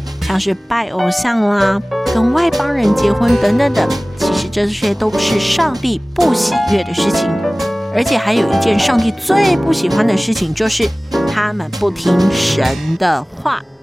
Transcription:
0.00 0.20 C#2 medium
0.06 snare soft
0.21 kick medium
0.21 crash medium
0.99 1.58 D5 medium
0.99 1.57 F#5 medium
1.59 2.05 B1 medium
1.59 1.69 B4 medium
1.59 1.67 D5 medium
1.59 brush sweep soft
1.59 kick soft
1.59 snare soft
1.91 2.06 A4 medium
1.91 2.07 C#5 medium
2.05 2.51 D2 medium
2.05 2.50 F#4 medium
2.05 2.53 B4 medium
2.05 kick soft
2.05 snare medium
2.05 hi-hat pedal medium
2.37 snare soft
2.52 2.97 C#2 medium
2.52 2.97 B4 medium
2.52 2.95 D5 medium
2.52 kick soft
2.52 snare medium
2.52 hi-hat pedal medium
2.83 2.98 D#3 medium
2.83 2.98 F#3 medium
2.83 2.98 A3 medium
2.83 2.98 C4 medium
2.83 snare soft
2.97 3.43 B1 medium
2.97 3.27 A4 medium
2.97 3.29 C5 medium
2.97 brush sweep soft
2.97 kick soft
2.97 snare soft
3.28 4.18 G4 medium
3.28 4.17 B4 medium
3.28 kick medium
3.28 crash medium
3.44 3.90 A1 medium
3.44 hi-hat pedal medium
3.74 3.90 D#3 medium
3.74 3.90 F#3 medium
3.74 3.90 A3 medium
3.74 3.90 C4 medium
3.74 snare soft
3.89 4.35 F#1 medium
3.89 kick soft
3.89 snare medium
3.89 hi-hat pedal medium
4.20 4.35 F#3 medium
4.20 4.36 G3 medium
4.20 4.36 A3 medium
4.20 4.36 D4 medium
4.20 snare soft
4.36 4.81 E1 medium
4.36 brush sweep soft
4.36 kick soft
4.36 snare soft
4.81 5.27 G1 medium
4.81 kick soft
4.81 snare medium
4.81 hi-hat pedal medium
5.12 5.72 F#3 medium
5.12 5.72 G3 medium
5.12 5.72 A3 medium
5.12 5.73 D4 medium
5.12 snare soft
5.28 5.73 B1 medium
5.28 kick soft
5.28 snare medium
5.28 hi-hat pedal medium
5.59 snare soft
5.74 6.19 C#2 medium
5.74 brush sweep soft
5.74 kick soft
5.74 snare soft
6.20 6.66 D#2 medium
6.20 6.48 F3 medium
6.20 6.48 G#3 medium
6.20 6.48 A3 medium
6.20 6.48 B3 medium
6.20 kick soft
6.20 snare medium
6.20 hi-hat pedal medium
6.52 7.10 F5 medium
6.52 7.10 G#5 loud
6.67 7.12 F2 medium
6.67 kick soft
6.67 snare soft
6.97 7.56 E3 medium
6.97 7.57 F#3 medium
6.97 7.57 A3 medium
6.97 7.57 C#4 medium
7.13 7.58 F#2 medium
7.13 7.42 C#5 medium
7.13 7.45 E5 medium
7.13 brush sweep medium
7.13 kick soft
7.13 snare soft
7.43 7.49 B4 medium
7.43 7.48 D5 medium
7.59 8.04 G2 medium
7.59 8.03 A4 medium
7.59 8.02 C#5 medium
7.59 kick soft
7.59 snare medium
7.59 hi-hat pedal medium
8.05 8.50 A2 medium
8.05 8.49 C#5 medium
8.05 8.48 E5 medium
8.05 kick soft
8.05 snare medium
8.05 hi-hat pedal medium
8.35 8.94 E3 medium
8.35 8.95 A#3 medium
8.35 8.95 C#4 medium
8.35 8.95 G4 medium
8.35 snare soft
8.50 8.96 F#2 medium
8.50 8.80 E5 medium
8.50 8.82 G5 medium
8.50 brush sweep soft
8.50 kick soft
8.50 snare soft
8.80 9.70 D5 medium
8.80 9.69 F#5 medium
8.97 9.42 E2 medium
8.97 kick soft
8.97 snare soft
9.29 9.87 C#3 medium
9.29 9.87 E3 medium
9.29 9.87 G3 medium
9.29 9.87 A#3 medium
9.43 9.72 C#2 medium
9.43 kick soft
9.43 snare medium
9.43 hi-hat pedal medium
9.73 muted upright bass stroke soft
9.89 10.34 B1 medium
9.89 10.16 D3 medium
9.89 10.17 F#3 medium
9.89 10.17 A3 medium
9.89 10.17 C#4 medium
9.89 brush sweep soft
9.89 kick soft
9.89 snare soft
10.35 10.80 A1 medium
10.35 kick soft
10.35 snare medium
10.35 hi-hat pedal medium
10.65 snare soft
10.81 11.26 D2 medium
10.81 kick soft
10.81 snare medium
10.81 hi-hat pedal medium
11.11 11.27 E3 medium
11.11 11.27 G3 medium
11.11 11.27 A#3 medium
11.11 11.27 C#4 medium
11.11 snare soft
11.27 11.72 A2 medium
11.27 brush sweep soft
11.27 kick soft
11.27 snare soft
11.72 11.90 G2 medium
11.72 kick soft
11.72 snare medium
11.72 hi-hat pedal medium
11.90 12.04 E2 soft
12.03 12.18 C#2 medium
12.03 12.63 E3 medium
12.03 12.63 G3 medium
12.03 12.63 A#3 medium
12.03 12.63 C#4 medium
12.03 snare soft
12.19 12.63 A2 medium
12.19 snare soft
12.34 snare medium
12.49 mid tom medium
12.65 brush sweep soft
12.65 kick medium
12.65 snare soft
12.65 crash medium

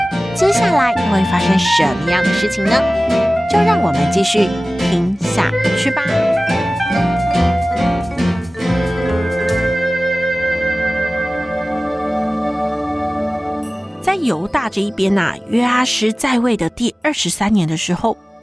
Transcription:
0.11 0.79 A#1 medium
0.11 0.33 D3 medium
0.11 0.33 F3 medium
0.11 0.33 A#3 medium
0.11 0.34 D4 medium
0.11 0.34 A#4 medium
0.39 0.92 F5 medium
0.54 0.65 D3 medium
0.54 0.66 F3 medium
0.54 0.65 A#3 medium
0.54 0.66 D4 medium
0.54 0.66 A#4 medium
0.95 1.64 F2 medium
0.95 1.18 D3 medium
0.95 1.19 F3 medium
0.95 1.19 A#3 medium
0.95 1.19 D4 medium
0.95 1.19 A#4 medium
0.95 1.67 A5 medium
1.24 1.39 A#3 medium
1.24 1.39 D4 soft
1.24 1.38 A#4 medium
1.40 1.51 D3 medium
1.40 1.51 F3 medium
1.40 1.51 A#3 medium
1.40 1.51 D4 medium
1.40 1.51 A#4 medium
1.65 1.81 A#5 loud
1.81 2.15 C2 medium
1.81 2.03 C3 medium
1.81 2.04 G3 medium
1.81 2.04 A#3 medium
1.81 2.04 E4 medium
1.81 2.04 G4 medium
2.07 2.67 C5 medium
2.23 2.59 C2 medium
2.23 2.35 C3 medium
2.23 2.36 G3 medium
2.23 2.36 A#3 medium
2.23 2.36 E4 medium
2.23 2.36 G4 medium
2.65 3.02 D2 medium
2.65 2.88 C3 medium
2.65 2.88 G3 medium
2.65 2.88 A#3 medium
2.65 2.88 E4 medium
2.65 2.88 G4 medium
2.65 3.08 E5 medium
2.94 3.10 A#3 soft
2.94 3.09 E4 medium
2.94 3.08 G4 medium
3.07 3.44 E2 medium
3.07 3.21 C3 medium
3.07 3.21 G3 medium
3.07 3.21 A#3 medium
3.07 3.21 E4 medium
3.07 3.21 G4 medium
3.07 3.34 E5 medium
3.36 4.75 F5 medium
3.51 4.19 F2 medium
3.51 3.73 F3 medium
3.51 3.74 C4 medium
3.51 3.74 E4 medium
3.51 3.74 A4 medium
3.94 4.05 F3 medium
3.94 4.05 C4 medium
3.94 4.06 E4 medium
3.94 4.06 A4 medium
4.36 5.04 C2 medium
4.36 4.58 F3 medium
4.36 4.58 C4 medium
4.36 4.58 E4 medium
4.36 4.59 A4 medium
4.64 4.78 C4 soft
4.64 4.79 E4 soft
4.64 4.78 A4 medium
4.79 4.90 F3 medium
4.79 4.90 C4 medium
4.79 4.91 E4 medium
4.79 4.91 A4 medium
5.21 5.89 A1 medium
5.21 5.43 E3 medium
5.21 5.43 G3 medium
5.21 5.44 C4 medium
5.21 5.44 E4 medium
5.21 5.44 A4 medium
5.52 6.11 C5 medium
5.64 5.75 E3 medium
5.64 5.75 G3 medium
5.64 5.76 C4 medium
5.64 5.76 E4 medium
5.64 5.76 A4 medium
6.05 6.41 A1 medium
6.05 6.28 E3 medium
6.05 6.28 G3 medium
6.05 6.29 C4 medium
6.05 6.29 E4 medium
6.05 6.29 A4 medium
6.09 6.38 E5 medium
6.37 6.53 G5 medium
6.48 6.84 A#1 medium
6.48 6.60 E3 medium
6.48 6.60 G3 medium
6.48 6.61 C4 medium
6.48 6.61 E4 medium
6.48 6.61 A4 medium
6.48 6.76 A5 medium
6.80 6.92 G5 medium
6.90 7.58 C2 medium
6.90 7.13 C3 medium
6.90 7.13 F3 medium
6.90 7.13 A#3 medium
6.90 7.13 F4 medium
6.90 7.13 G4 medium
6.94 8.15 F5 medium
7.33 7.45 C3 medium
7.33 7.45 F3 medium
7.33 7.45 A#3 medium
7.33 7.45 F4 medium
7.33 7.45 G4 medium
7.75 8.11 D2 medium
7.75 7.97 C3 medium
7.75 7.97 F3 medium
7.75 7.97 A#3 medium
7.75 7.98 F4 medium
7.75 7.98 G4 medium
8.17 8.53 E2 medium
8.17 8.29 C3 medium
8.17 8.29 F3 medium
8.17 8.30 A#3 medium
8.17 8.30 F4 medium
8.17 8.30 G4 medium
8.59 12.55 F1 medium
8.59 12.60 F3 medium
8.59 12.62 C4 medium
8.59 12.58 C5 medium
8.63 12.63 E4 medium
8.63 12.64 A4 medium

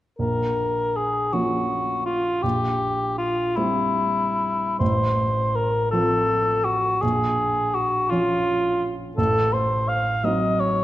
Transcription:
0.19 1.30 A#1 soft
0.19 0.98 A#4 soft
0.96 1.35 G#4 soft
1.33 2.40 F3 soft
1.33 2.40 A#3 soft
1.33 2.40 C#4 soft
1.33 2.05 F#4 soft
2.05 2.44 F4 soft
2.42 3.53 A#1 soft
2.42 3.17 G4 medium
3.18 3.58 F4 soft
3.56 4.77 G3 soft
3.56 4.77 C4 soft
3.56 4.78 E4 medium
4.79 5.89 A1 soft
4.79 5.57 C5 medium
5.55 5.90 A#4 medium
5.91 6.98 F3 soft
5.91 6.99 C4 soft
5.91 6.99 F4 soft
5.91 6.66 A4 medium
6.65 7.03 F#4 medium
7.01 8.08 A#1 soft
7.01 7.76 G#4 medium
7.74 8.11 F#4 medium
8.09 9.14 F3 soft
8.09 9.15 C#4 soft
8.09 8.91 F4 medium
8.09 9.15 F4 soft
9.16 10.21 A1 soft
9.16 9.54 A4 medium
9.53 9.90 C5 medium
9.88 10.26 F5 medium
10.24 10.83 F#3 soft
10.24 10.83 C4 soft
10.24 10.83 D#4 soft
10.24 10.61 D#5 medium
10.60 10.83 C#5 medium

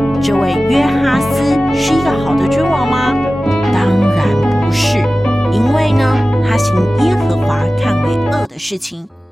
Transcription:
0.00 3.48 F#1 soft
0.00 1.09 F#2 soft
0.00 1.16 C#3 soft
0.00 0.16 A3 soft
0.00 0.55 A3 soft
0.00 0.74 C#4 soft
0.00 0.16 C#5 soft
0.14 0.36 C#4 soft
0.14 0.79 C#5 soft
0.34 0.55 F#4 soft
0.53 0.87 A3 soft
0.53 0.75 A4 soft
0.73 1.06 C#4 soft
0.73 0.95 F#4 soft
0.93 1.11 C#4 soft
0.93 1.26 C#5 soft
1.12 3.41 F#2 soft
1.12 1.32 A3 soft
1.30 1.64 A3 soft
1.30 1.52 C#4 soft
1.50 1.83 C#4 soft
1.50 1.70 F#4 soft
1.69 1.89 A4 soft
1.69 2.02 C#5 soft
1.88 2.22 C#3 soft
1.88 2.08 F#4 soft
2.06 2.41 A3 soft
2.06 2.29 C#4 soft
2.27 2.47 A3 soft
2.27 2.60 C#4 soft
2.46 2.65 C#4 soft
2.50 3.11 C#5 soft
2.63 2.86 F#4 soft
2.84 3.19 A3 soft
2.84 3.06 A4 soft
3.04 3.38 C#4 soft
3.04 3.25 F#4 soft
3.24 3.44 C#4 soft
3.24 3.46 C#5 soft
3.45 8.46 G#1 soft
3.45 5.86 G#2 soft
3.45 3.65 E4 medium
3.63 3.98 B3 soft
3.63 3.84 G#4 soft
3.82 4.17 E4 soft
3.82 4.04 B4 soft
4.02 4.24 D5 soft
4.02 4.36 D5 soft
4.23 4.57 G#3 soft
4.23 4.44 B4 soft
4.43 4.77 B3 soft
4.43 4.63 G#4 soft
4.62 4.84 E4 soft
4.62 4.96 E4 soft
4.82 5.06 G#4 soft
4.82 5.51 D5 soft
5.04 5.26 B4 soft
5.25 5.60 B3 soft
5.25 5.46 D5 soft
5.45 5.81 E4 soft
5.45 5.68 B4 soft
5.66 5.87 G#4 soft
5.66 6.04 D5 soft
5.87 8.43 G#2 soft
5.87 6.11 E4 soft
6.10 6.48 B3 soft
6.10 6.35 G#4 soft
6.33 6.70 E4 soft
6.33 6.56 B4 soft
6.55 6.78 D5 soft
6.55 6.91 D5 soft
6.77 7.12 G#3 soft
6.77 7.00 B4 soft
6.99 7.33 B3 soft
6.99 7.22 G#4 soft
7.20 7.43 E4 soft
7.20 7.55 E4 soft
7.42 7.63 G#4 soft
7.42 8.10 D5 soft
7.61 7.84 B4 soft
7.83 8.18 B3 soft
7.83 8.05 D5 soft
8.03 8.40 E4 soft
8.03 8.28 B4 soft
8.27 8.46 G#4 soft
8.27 8.46 D5 soft

